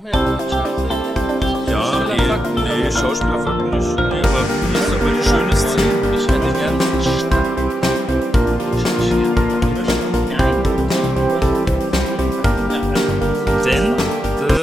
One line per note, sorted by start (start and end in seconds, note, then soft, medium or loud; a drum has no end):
0.13 0.25 C2 loud
0.13 4.20 D3 medium
0.13 2.17 G3 medium
0.13 0.34 C4 loud
0.13 2.17 C4 medium
0.13 0.29 D4 medium
0.13 0.34 E4 medium
0.13 2.17 E4 medium
0.13 0.34 G4 medium
0.13 0.35 A4 medium
0.13 0.34 C5 loud
0.13 kick loud
0.13 closed hi-hat medium
0.26 0.38 C2 loud
0.26 closed hi-hat soft
0.39 0.60 C4 medium
0.39 0.55 E4 medium
0.39 0.60 E4 medium
0.39 0.60 G4 medium
0.39 0.60 C5 medium
0.39 closed hi-hat medium
0.52 0.63 C2 medium
0.52 0.63 G4 medium
0.52 closed hi-hat medium
0.65 0.86 C4 medium
0.65 0.80 D4 medium
0.65 0.86 E4 medium
0.65 0.86 G4 medium
0.65 0.86 C5 medium
0.65 closed hi-hat medium
0.78 0.89 C2 loud
0.78 closed hi-hat medium
0.90 1.02 C2 medium
0.90 1.11 C4 medium
0.90 1.06 E4 medium
0.90 1.11 E4 medium
0.90 1.11 G4 medium
0.90 1.27 A4 medium
0.90 1.11 C5 medium
0.90 closed hi-hat medium
1.04 closed hi-hat soft
1.16 1.27 C2 loud
1.16 1.37 C4 loud
1.16 1.37 E4 medium
1.16 1.37 G4 medium
1.16 1.37 C5 loud
1.16 kick medium
1.16 closed hi-hat medium
1.29 1.44 D4 medium
1.29 closed hi-hat soft
1.42 1.53 C2 loud
1.42 1.63 C4 medium
1.42 1.63 E4 medium
1.42 1.63 G4 medium
1.42 1.52 G4 medium
1.42 1.63 C5 medium
1.42 kick medium
1.42 closed hi-hat medium
1.55 1.62 C4 medium
1.55 closed hi-hat soft
1.67 1.79 C2 loud
1.67 1.88 C4 medium
1.67 1.83 D4 medium
1.67 1.88 E4 medium
1.67 1.88 G4 medium
1.67 1.88 C5 medium
1.67 closed hi-hat medium
1.80 closed hi-hat medium
1.93 2.04 C2 medium
1.93 2.14 C4 medium
1.93 2.14 E4 medium
1.93 2.14 G4 medium
1.93 2.04 G4 medium
1.93 2.14 C5 medium
1.93 closed hi-hat medium
2.06 2.13 G4 medium
2.06 closed hi-hat soft
2.18 2.30 A#1 loud
2.18 4.22 F3 medium
2.18 2.39 A#3 loud
2.18 4.22 A#3 medium
2.18 2.39 D4 medium
2.18 2.34 D4 medium
2.18 2.39 F4 loud
2.18 4.22 F4 medium
2.18 2.39 A#4 loud
2.18 2.40 A#4 medium
2.18 kick loud
2.18 closed hi-hat medium
2.32 2.43 A#1 medium
2.32 closed hi-hat soft
2.44 2.65 A#3 medium
2.44 2.65 D4 medium
2.44 2.60 E4 medium
2.44 2.65 F4 medium
2.44 2.65 A#4 medium
2.44 closed hi-hat medium
2.57 2.68 A#1 loud
2.57 2.68 A4 medium
2.57 closed hi-hat medium
2.70 2.91 A#3 medium
2.70 2.91 D4 medium
2.70 2.85 D4 medium
2.70 2.91 F4 medium
2.70 2.91 A4 medium
2.70 closed hi-hat medium
2.83 2.94 A#1 loud
2.83 closed hi-hat soft
2.95 3.07 A#1 loud
2.95 3.16 A#3 medium
2.95 3.16 D4 medium
2.95 3.11 E4 medium
2.95 3.16 F4 medium
2.95 3.16 A#4 medium
2.95 3.32 A#4 medium
2.95 closed hi-hat medium
3.09 closed hi-hat soft
3.21 3.33 A#1 loud
3.21 3.42 A#3 loud
3.21 3.42 D4 medium
3.21 3.42 F4 medium
3.21 3.42 A#4 loud
3.21 kick medium
3.21 high tom medium
3.34 3.49 D4 medium
3.34 high tom soft
3.47 3.58 A#1 medium
3.47 3.68 A#3 medium
3.47 3.68 D4 medium
3.47 3.68 F4 medium
3.47 3.57 A4 medium
3.47 3.68 A#4 medium
3.47 mid tom medium
3.60 3.67 C4 medium
3.60 mid tom medium
3.72 3.84 A#1 loud
3.72 3.93 A#3 medium
3.72 3.93 D4 medium
3.72 3.88 D4 medium
3.72 3.93 F4 medium
3.72 3.93 G4 medium
3.72 mid tom medium
3.85 mid tom medium
3.98 4.09 A#1 loud
3.98 4.19 A#3 medium
3.98 4.19 D4 medium
3.98 4.19 F4 medium
3.98 4.09 A#4 medium
3.98 4.19 C5 medium
3.98 floor tom medium
4.11 4.19 G4 medium
4.11 floor tom medium
4.24 4.35 G1 loud
4.24 6.27 D3 medium
4.24 8.30 G3 medium
4.24 4.45 A#3 loud
4.24 6.27 A#3 medium
4.24 4.45 D4 loud
4.24 4.45 G4 loud
4.24 8.30 G4 medium
4.24 4.45 A#4 loud
4.24 kick loud
4.24 crash medium
4.24 downlifter medium
4.37 4.48 G1 medium
4.37 closed hi-hat medium
4.49 4.70 A#3 medium
4.49 4.70 D4 medium
4.49 4.70 G4 medium
4.49 4.70 A#4 medium
4.49 closed hi-hat medium
4.62 4.73 G1 loud
4.62 closed hi-hat medium
4.75 4.96 A#3 medium
4.75 4.96 D4 medium
4.75 4.96 G4 medium
4.75 4.96 A#4 loud
4.75 snare loud
4.88 4.99 G1 loud
4.88 closed hi-hat medium
5.01 5.12 G1 loud
5.01 5.22 A#3 medium
5.01 5.22 D4 medium
5.01 5.22 G4 medium
5.01 5.22 A#4 loud
5.01 closed hi-hat medium
5.14 closed hi-hat medium
5.26 5.38 G1 loud
5.26 5.47 A#3 loud
5.26 5.47 D4 loud
5.26 5.47 G4 loud
5.26 5.47 A#4 loud
5.26 kick medium
5.26 closed hi-hat medium
5.39 closed hi-hat medium
5.52 5.63 G1 medium
5.52 5.73 A#3 medium
5.52 5.73 D4 medium
5.52 5.73 G4 medium
5.52 5.73 A#4 medium
5.52 kick loud
5.52 closed hi-hat medium
5.65 closed hi-hat soft
5.77 5.89 G1 medium
5.77 5.98 A#3 medium
5.77 5.98 D4 medium
5.77 5.98 G4 medium
5.77 5.98 A#4 loud
5.77 snare loud
5.90 closed hi-hat medium
6.03 6.14 G1 loud
6.03 6.24 A#3 medium
6.03 6.24 D4 medium
6.03 6.24 G4 medium
6.03 6.24 A#4 medium
6.03 closed hi-hat medium
6.16 closed hi-hat medium
6.29 6.40 C2 loud
6.29 8.32 E3 medium
6.29 6.50 C4 loud
6.29 8.32 C4 medium
6.29 6.50 E4 loud
6.29 6.50 G4 loud
6.29 6.50 C5 loud
6.29 kick loud
6.29 closed hi-hat medium
6.42 6.53 C2 loud
6.42 closed hi-hat medium
6.54 6.75 C4 medium
6.54 6.75 E4 medium
6.54 6.75 G4 medium
6.54 6.75 C5 medium
6.54 closed hi-hat medium
6.67 6.79 C2 loud
6.67 closed hi-hat medium
6.80 7.01 C4 medium
6.80 7.01 E4 medium
6.80 7.01 G4 medium
6.80 7.01 C5 loud
6.80 snare loud
6.93 7.04 C2 loud
6.93 closed hi-hat medium
7.06 7.17 C2 loud
7.06 7.27 C4 medium
7.06 7.27 E4 medium
7.06 7.27 G4 medium
7.06 7.27 C5 loud
7.06 closed hi-hat medium
7.19 closed hi-hat medium
7.31 7.43 C2 loud
7.31 7.52 C4 loud
7.31 7.52 E4 loud
7.31 7.52 G4 loud
7.31 7.52 C5 loud
7.31 kick medium
7.31 closed hi-hat medium
7.44 closed hi-hat medium
7.57 7.68 C2 loud
7.57 7.78 C4 medium
7.57 7.78 E4 medium
7.57 7.78 G4 medium
7.57 7.78 C5 medium
7.57 closed hi-hat medium
7.70 closed hi-hat soft
7.83 7.94 C2 loud
7.83 8.04 C4 medium
7.83 8.04 E4 medium
7.83 8.04 G4 medium
7.83 8.04 C5 loud
7.83 snare loud
7.96 closed hi-hat medium
8.08 8.20 C2 medium
8.08 8.29 C4 medium
8.08 8.29 E4 medium
8.08 8.29 G4 medium
8.08 8.29 C5 medium
8.08 closed hi-hat medium
8.21 closed hi-hat medium
8.34 8.45 A#1 loud
8.34 10.37 D3 medium
8.34 10.37 F3 medium
8.34 10.37 A#3 medium
8.34 8.55 A#3 loud
8.34 8.55 D4 loud
8.34 10.37 F4 medium
8.34 8.55 F4 loud
8.34 8.55 A#4 loud
8.34 kick loud
8.34 closed hi-hat medium
8.47 8.58 A#1 loud
8.47 closed hi-hat soft
8.60 8.81 A#3 medium
8.60 8.81 D4 medium
8.60 8.81 F4 medium
8.60 8.81 G4 medium
8.60 closed hi-hat medium
8.72 8.84 A#1 loud
8.72 closed hi-hat medium
8.85 9.06 A#3 medium
8.85 9.06 D4 medium
8.85 9.06 F4 medium
8.85 9.06 A#4 loud
8.85 snare loud
8.98 9.09 A#1 loud
8.98 closed hi-hat medium
9.11 9.22 A#1 loud
9.11 9.32 A#3 medium
9.11 9.32 D4 medium
9.11 9.32 F4 medium
9.11 9.32 A#4 loud
9.11 closed hi-hat medium
9.24 closed hi-hat medium
9.37 9.48 A#1 loud
9.37 9.57 A#3 loud
9.37 9.57 D4 loud
9.37 9.57 F4 loud
9.37 9.57 A#4 loud
9.37 kick medium
9.37 closed hi-hat medium
9.49 closed hi-hat medium
9.62 9.73 A#1 loud
9.62 9.83 A#3 medium
9.62 9.83 D4 medium
9.62 9.83 F4 medium
9.62 9.83 A#4 medium
9.62 kick loud
9.62 closed hi-hat medium
9.75 closed hi-hat medium
9.88 9.99 A#1 loud
9.88 10.09 A#3 medium
9.88 10.09 D4 medium
9.88 10.09 F4 medium
9.88 10.09 A#4 medium
9.88 snare loud
10.01 closed hi-hat medium
10.14 10.25 A#1 loud
10.14 10.34 A#3 medium
10.14 10.34 D4 medium
10.14 10.34 F4 medium
10.14 10.34 A#4 medium
10.14 closed hi-hat medium
10.26 closed hi-hat medium
10.39 10.50 C2 loud
10.39 12.42 E3 medium
10.39 14.45 G3 medium
10.39 12.42 C4 medium
10.39 10.60 C4 loud
10.39 10.60 E4 loud
10.39 14.57 G4 medium
10.39 10.60 G4 loud
10.39 10.60 C5 loud
10.39 kick loud
10.39 closed hi-hat medium
10.52 10.63 C2 loud
10.52 closed hi-hat soft
10.65 10.86 C4 medium
10.65 10.86 E4 medium
10.65 10.86 G4 medium
10.65 10.86 A4 medium
10.65 kick medium
10.65 closed hi-hat medium
10.78 10.89 C2 loud
10.78 closed hi-hat medium
10.90 11.11 C4 medium
10.90 11.11 E4 medium
10.90 11.11 G4 medium
10.90 11.11 C5 loud
10.90 snare loud
11.03 11.15 C2 loud
11.03 closed hi-hat medium
11.16 11.27 C2 loud
11.16 11.37 C4 medium
11.16 11.37 E4 medium
11.16 11.37 G4 medium
11.16 11.37 C5 loud
11.16 closed hi-hat medium
11.29 closed hi-hat medium
11.42 11.53 C2 loud
11.42 11.63 C4 loud
11.42 11.63 E4 medium
11.42 11.63 G4 loud
11.42 11.63 A4 loud
11.42 kick medium
11.42 closed hi-hat medium
11.55 closed hi-hat medium
11.67 11.79 C2 loud
11.67 11.88 C4 medium
11.67 11.88 E4 medium
11.67 11.88 G4 medium
11.67 11.88 C5 medium
11.67 kick loud
11.67 closed hi-hat medium
11.80 closed hi-hat soft
11.93 12.04 C2 loud
11.93 12.14 C4 medium
11.93 12.14 E4 medium
11.93 12.14 G4 medium
11.93 12.14 C5 loud
11.93 snare loud
12.06 closed hi-hat medium
12.19 12.30 C2 loud
12.19 12.39 C4 medium
12.19 12.39 E4 medium
12.19 12.39 G4 medium
12.19 12.39 C5 medium
12.19 closed hi-hat medium
12.32 closed hi-hat medium
12.44 12.56 G1 loud
12.44 14.47 D3 medium
12.44 12.65 A#3 loud
12.44 14.47 A#3 medium
12.44 12.65 D4 loud
12.44 12.65 G4 loud
12.44 12.65 A#4 loud
12.44 kick loud
12.44 closed hi-hat medium
12.57 12.68 G1 loud
12.57 closed hi-hat soft
12.70 12.91 A#3 medium
12.70 12.91 D4 medium
12.70 12.91 G4 medium
12.70 12.91 A#4 medium
12.70 closed hi-hat medium
12.83 12.94 G1 loud
12.83 closed hi-hat medium
12.95 13.16 A#3 medium
12.95 13.16 D4 medium
12.95 13.16 G4 medium
12.95 13.16 A#4 loud
12.95 snare loud
13.08 13.20 G1 loud
13.08 closed hi-hat medium
13.21 13.32 G1 loud
13.21 13.42 A#3 medium
13.21 13.42 D4 medium
13.21 13.42 G4 medium
13.21 13.42 A#4 medium
13.21 closed hi-hat medium
13.34 closed hi-hat medium
13.47 13.58 G1 loud
13.47 13.68 A#3 loud
13.47 13.68 D4 loud
13.47 13.68 G4 loud
13.47 13.68 A#4 loud
13.47 kick medium
13.47 closed hi-hat medium
13.60 closed hi-hat medium
13.72 13.84 G1 medium
13.72 13.93 A#3 medium
13.72 13.93 D4 medium
13.72 13.93 G4 medium
13.72 13.93 A#4 medium
13.72 kick loud
13.72 closed hi-hat medium
13.85 closed hi-hat medium
13.98 14.09 G1 medium
13.98 14.19 A#3 medium
13.98 14.19 D4 medium
13.98 14.19 G4 medium
13.98 14.19 A4 medium
13.98 snare loud
14.11 closed hi-hat medium
14.24 14.35 G1 loud
14.24 14.45 A#3 medium
14.24 14.45 D4 medium
14.24 14.45 G4 medium
14.24 14.45 A#4 medium
14.24 closed hi-hat medium
14.37 closed hi-hat medium
14.49 14.57 C2 loud
14.49 14.57 E3 medium
14.49 14.57 G3 medium
14.49 14.57 C4 loud
14.49 14.57 C4 medium
14.49 14.57 E4 loud
14.49 14.57 G4 loud
14.49 14.57 C5 loud
14.49 kick loud
14.49 closed hi-hat medium